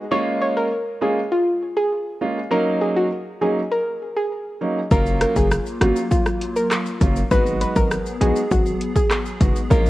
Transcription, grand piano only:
0.11 0.66 G#3 loud
0.11 0.66 A#3 medium
0.11 0.66 C#4 medium
0.11 0.67 F4 loud
1.01 1.18 G#3 medium
1.01 1.18 A#3 medium
1.01 1.18 C#4 medium
1.01 1.18 F4 medium
2.21 2.38 G#3 medium
2.21 2.38 A#3 medium
2.21 2.38 C#4 medium
2.21 2.39 F4 medium
2.51 3.06 F#3 loud
2.51 3.06 A#3 medium
2.51 3.06 C#4 medium
2.51 3.07 D#4 loud
3.41 3.58 F#3 medium
3.41 3.58 A#3 medium
3.41 3.58 C#4 medium
3.41 3.59 D#4 medium
4.61 4.78 F#3 medium
4.61 4.78 A#3 medium
4.61 4.78 C#4 medium
4.61 4.78 D#4 medium
4.91 5.46 F#3 medium
4.91 5.46 A#3 medium
4.91 5.47 C#4 medium
4.91 5.47 F4 loud
5.81 5.98 F#3 medium
5.81 5.99 A#3 medium
5.81 5.99 C#4 medium
5.81 5.99 F4 medium
7.01 7.18 F#3 medium
7.01 7.18 A#3 medium
7.01 7.18 C#4 medium
7.01 7.19 F4 medium
7.31 7.86 G#3 medium
7.31 7.86 B3 medium
7.31 7.86 D#4 medium
7.31 7.87 F#4 loud
8.21 8.38 G#3 medium
8.21 8.38 B3 medium
8.21 8.38 D#4 medium
8.21 8.38 F#4 medium
9.40 9.58 G#3 medium
9.40 9.58 B3 medium
9.40 9.58 D#4 medium
9.40 9.58 F#4 medium
9.70 9.89 G#3 medium
9.70 9.89 A#3 medium
9.70 9.89 C#4 medium
9.70 9.89 F4 loud

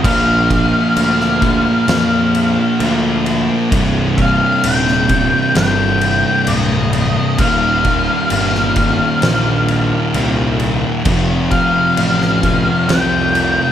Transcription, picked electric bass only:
0.05 0.73 A#1 loud
0.97 1.65 D2 medium
1.89 2.56 F2 loud
2.80 3.48 D2 medium
3.72 4.40 C1 medium
4.64 5.32 D#1 medium
5.56 6.23 G1 medium
6.48 7.15 D1 medium
7.39 8.07 D#1 loud
8.31 8.99 G1 loud
9.23 9.91 A#1 medium
10.14 10.82 C2 loud
11.06 11.74 F1 medium
11.98 12.66 A1 loud
12.89 13.57 C2 medium

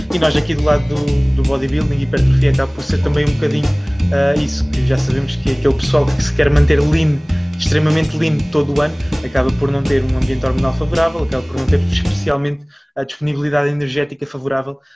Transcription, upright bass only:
0.00 0.33 D2 medium
0.34 0.70 A1 medium
0.71 1.07 A#1 medium
1.08 1.43 C2 medium
1.44 1.80 D2 medium
1.81 2.16 A#1 medium
2.17 2.52 C2 medium
2.53 2.89 D2 medium
2.89 3.02 F2 medium
3.02 3.14 D2 medium
3.15 3.26 A#1 medium
3.27 3.63 A2 medium
3.64 3.99 G2 medium
4.00 4.35 F2 medium
4.36 4.72 D2 medium
4.74 5.09 C2 medium
5.09 5.45 A#1 medium
5.45 5.81 A1 medium
5.83 6.18 C2 medium
6.19 6.55 A#1 medium
6.56 6.91 D2 medium
6.92 7.28 E2 medium
7.29 7.65 F2 medium
7.66 8.01 G2 medium
8.02 8.38 A2 medium
8.39 8.75 F2 medium
8.75 9.11 E2 medium
9.12 9.48 D2 medium
9.48 9.84 A#1 medium
9.85 10.20 G1 medium
10.21 10.57 A1 medium
10.57 10.93 A#1 medium
10.94 11.30 D2 medium
11.31 11.67 E2 medium
11.68 12.04 F2 medium
12.05 12.31 G2 medium

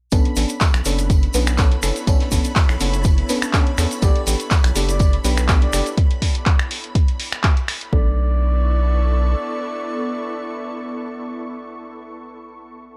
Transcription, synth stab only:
0.12 0.34 B3 loud
0.12 0.34 C#4 medium
0.12 0.34 D4 loud
0.12 0.34 A4 loud
0.37 0.52 B3 medium
0.37 0.52 C#4 medium
0.37 0.52 D4 medium
0.37 0.52 A4 medium
0.85 1.31 B3 medium
0.85 1.31 C#4 medium
0.85 1.31 D4 medium
0.85 1.31 A4 medium
1.34 1.49 B3 medium
1.34 1.49 C#4 medium
1.34 1.49 D4 medium
1.34 1.49 B4 loud
1.59 1.73 B3 loud
1.59 1.74 C#4 medium
1.59 1.74 D4 medium
1.59 1.74 A4 loud
1.83 1.98 B3 medium
1.83 1.98 C#4 medium
1.83 1.98 D4 medium
1.83 1.98 A4 loud
2.07 2.29 B3 loud
2.07 2.29 C#4 medium
2.07 2.29 D4 medium
2.07 2.29 A4 loud
2.32 2.47 B3 medium
2.32 2.47 C#4 medium
2.32 2.47 D4 medium
2.32 2.47 A4 medium
2.80 3.27 B3 medium
2.80 3.27 C#4 medium
2.80 3.27 D4 medium
2.80 3.27 A4 medium
3.29 3.44 B3 medium
3.29 3.44 C#4 medium
3.29 3.44 D4 medium
3.29 3.44 B4 loud
3.54 3.69 B3 loud
3.54 3.69 C#4 medium
3.54 3.69 D4 medium
3.54 3.69 A4 loud
3.78 3.93 B3 medium
3.78 3.93 C#4 medium
3.78 3.93 D4 medium
3.78 3.93 A4 loud
4.02 4.24 B3 loud
4.02 4.24 D4 medium
4.02 4.24 G4 medium
4.02 4.24 A4 loud
4.27 4.42 B3 medium
4.27 4.42 D4 medium
4.27 4.42 G4 medium
4.27 4.42 A4 medium
4.76 5.22 B3 medium
4.76 5.22 D4 medium
4.76 5.22 G4 medium
4.76 5.22 A4 medium
5.24 5.39 B3 medium
5.24 5.39 D4 medium
5.24 5.39 G4 medium
5.24 5.39 B4 loud
5.49 5.64 B3 loud
5.49 5.64 D4 medium
5.49 5.64 G4 medium
5.49 5.64 A4 loud
5.73 5.88 B3 medium
5.73 5.88 D4 medium
5.73 5.88 G4 medium
5.73 5.88 A4 loud
7.93 12.04 A3 medium
7.93 12.04 B3 medium
7.93 12.04 D4 medium
7.93 12.04 A4 loud

